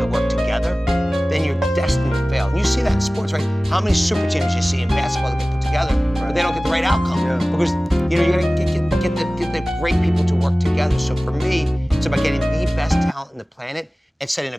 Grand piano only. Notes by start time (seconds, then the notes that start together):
0.14 C#5
0.38 D#5
0.87 F5
1.12 C#5
1.62 C5
2.11 A#4
4.15 D#5
4.41 F5
4.92 G#5
5.16 G5
5.66 G5
6.16 G5
6.39 G#5
6.90 C6
7.14 A#5
7.66 A#5
8.18 C#5
8.43 D#5
8.92 C5
9.17 A#5
9.42 G5
9.67 F#5
12.16 C#5
12.41 D#5
12.91 G5